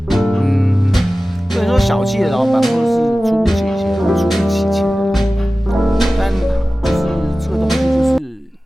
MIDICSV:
0, 0, Header, 1, 6, 480
1, 0, Start_track
1, 0, Tempo, 842697
1, 63, Time_signature, 4, 2, 24, 8
1, 4659, End_track
2, 0, Start_track
2, 0, Title_t, "Grand piano"
2, 0, Program_c, 0, 0
2, 0, Control_c, 0, 64, 127
2, 0, Note_on_c, 0, 56, 43
2, 0, Note_on_c, 0, 60, 40
2, 0, Note_on_c, 0, 63, 36
2, 0, Note_on_c, 0, 68, 47
2, 44, Note_on_c, 0, 55, 43
2, 55, Note_on_c, 0, 46, 39
2, 58, Note_on_c, 0, 62, 42
2, 59, Note_off_c, 0, 56, 0
2, 60, Note_off_c, 0, 60, 0
2, 64, Note_off_c, 0, 63, 0
2, 64, Note_off_c, 0, 68, 0
2, 69, Note_on_c, 0, 65, 40
2, 71, Control_c, 0, 64, 0
2, 76, Note_on_c, 0, 69, 50
2, 179, Control_c, 0, 64, 127
2, 1960, Note_off_c, 0, 55, 0
2, 1966, Note_off_c, 0, 46, 0
2, 1968, Note_off_c, 0, 62, 0
2, 1973, Note_off_c, 0, 65, 0
2, 1977, Note_off_c, 0, 69, 0
2, 1978, Control_c, 0, 64, 0
2, 2069, Control_c, 0, 64, 127
2, 2263, Note_on_c, 0, 55, 46
2, 2274, Note_on_c, 0, 58, 43
2, 2292, Note_on_c, 0, 62, 45
2, 2309, Note_on_c, 0, 64, 45
2, 2327, Note_on_c, 0, 67, 54
2, 2916, Note_off_c, 0, 55, 0
2, 2922, Note_off_c, 0, 58, 0
2, 2931, Note_off_c, 0, 62, 0
2, 2938, Control_c, 0, 64, 0
2, 2940, Note_off_c, 0, 64, 0
2, 2948, Note_off_c, 0, 67, 0
2, 3050, Control_c, 0, 64, 127
2, 3224, Note_on_c, 0, 55, 43
2, 3241, Note_on_c, 0, 58, 43
2, 3257, Note_on_c, 0, 61, 41
2, 3273, Note_on_c, 0, 64, 44
2, 3290, Note_on_c, 0, 69, 44
2, 3411, Note_on_c, 0, 70, 38
2, 3657, Note_on_c, 0, 73, 39
2, 3795, Note_off_c, 0, 70, 0
2, 3884, Note_off_c, 0, 55, 0
2, 3887, Note_off_c, 0, 64, 0
2, 3888, Note_off_c, 0, 69, 0
2, 3890, Note_on_c, 0, 53, 43
2, 3893, Note_off_c, 0, 58, 0
2, 3893, Note_on_c, 0, 60, 40
2, 3896, Note_on_c, 0, 64, 37
2, 3897, Note_on_c, 0, 69, 43
2, 3898, Note_on_c, 0, 62, 36
2, 3901, Note_off_c, 0, 61, 0
2, 3907, Control_c, 0, 64, 0
2, 3998, Note_off_c, 0, 73, 0
2, 4004, Control_c, 0, 64, 127
2, 4659, Note_off_c, 0, 53, 0
2, 4659, Note_off_c, 0, 60, 0
2, 4659, Note_off_c, 0, 62, 0
2, 4659, Note_off_c, 0, 64, 0
2, 4659, Note_off_c, 0, 69, 0
2, 4659, End_track
3, 0, Start_track
3, 0, Title_t, "Trombone"
3, 0, Program_c, 1, 57
3, 862, Note_on_c, 1, 55, 86
3, 1340, Note_on_c, 1, 60, 79
3, 1349, Note_off_c, 1, 55, 0
3, 1506, Note_on_c, 1, 58, 86
3, 1515, Note_off_c, 1, 60, 0
3, 1826, Note_on_c, 1, 57, 77
3, 1834, Note_off_c, 1, 58, 0
3, 1980, Note_on_c, 1, 55, 75
3, 1988, Note_off_c, 1, 57, 0
3, 2298, Note_on_c, 1, 53, 70
3, 2307, Note_off_c, 1, 55, 0
3, 2469, Note_on_c, 1, 55, 70
3, 2477, Note_off_c, 1, 53, 0
3, 3424, Note_off_c, 1, 55, 0
3, 4246, Note_on_c, 1, 57, 64
3, 4411, Note_on_c, 1, 60, 78
3, 4420, Note_off_c, 1, 57, 0
3, 4659, Note_off_c, 1, 60, 0
3, 4659, End_track
4, 0, Start_track
4, 0, Title_t, "Upright bass"
4, 0, Program_c, 2, 32
4, 57, Note_on_c, 2, 43, 69
4, 514, Note_off_c, 2, 43, 0
4, 533, Note_on_c, 2, 41, 71
4, 990, Note_off_c, 2, 41, 0
4, 1010, Note_on_c, 2, 46, 70
4, 1945, Note_off_c, 2, 46, 0
4, 1968, Note_on_c, 2, 40, 71
4, 2748, Note_off_c, 2, 40, 0
4, 2928, Note_on_c, 2, 33, 68
4, 3875, Note_off_c, 2, 33, 0
4, 3904, Note_on_c, 2, 38, 68
4, 4659, Note_off_c, 2, 38, 0
4, 4659, End_track
5, 0, Start_track
5, 0, Title_t, "Muted upright bass strokes"
5, 2772, Note_on_c, 9, 29, 31
5, 2829, Note_off_c, 9, 29, 0
5, 4659, End_track
6, 0, Start_track
6, 0, Title_t, "Drums"
6, 56, Note_on_c, 9, 25, 29
6, 56, Note_on_c, 9, 38, 25
6, 113, Note_off_c, 9, 38, 0
6, 533, Note_on_c, 9, 38, 38
6, 533, Note_on_c, 9, 44, 53
6, 590, Note_off_c, 9, 38, 0
6, 590, Note_off_c, 9, 44, 0
6, 853, Note_on_c, 9, 38, 25
6, 910, Note_off_c, 9, 38, 0
6, 1012, Note_off_c, 9, 25, 0
6, 1012, Note_on_c, 9, 25, 30
6, 1012, Note_on_c, 9, 38, 24
6, 1069, Note_off_c, 9, 38, 0
6, 1494, Note_on_c, 9, 38, 37
6, 1494, Note_on_c, 9, 44, 50
6, 1551, Note_off_c, 9, 38, 0
6, 1551, Note_off_c, 9, 44, 0
6, 1973, Note_off_c, 9, 25, 0
6, 1973, Note_on_c, 9, 25, 38
6, 1973, Note_on_c, 9, 38, 25
6, 2030, Note_off_c, 9, 38, 0
6, 2451, Note_on_c, 9, 38, 39
6, 2451, Note_on_c, 9, 44, 49
6, 2508, Note_off_c, 9, 38, 0
6, 2508, Note_off_c, 9, 44, 0
6, 2932, Note_off_c, 9, 25, 0
6, 2932, Note_on_c, 9, 25, 35
6, 2932, Note_on_c, 9, 38, 23
6, 2989, Note_off_c, 9, 38, 0
6, 3416, Note_on_c, 9, 38, 37
6, 3416, Note_on_c, 9, 44, 50
6, 3473, Note_off_c, 9, 38, 0
6, 3473, Note_off_c, 9, 44, 0
6, 3900, Note_off_c, 9, 25, 0
6, 3900, Note_on_c, 9, 25, 38
6, 3900, Note_on_c, 9, 38, 23
6, 3957, Note_off_c, 9, 38, 0
6, 4383, Note_on_c, 9, 38, 37
6, 4383, Note_on_c, 9, 44, 46
6, 4440, Note_off_c, 9, 38, 0
6, 4440, Note_off_c, 9, 44, 0
6, 4659, Note_off_c, 9, 25, 0
6, 4659, End_track
0, 0, End_of_file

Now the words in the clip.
嗯，不能说小气的老板，或者是出不起钱出不起钱的老板。但他就是这个东西，就是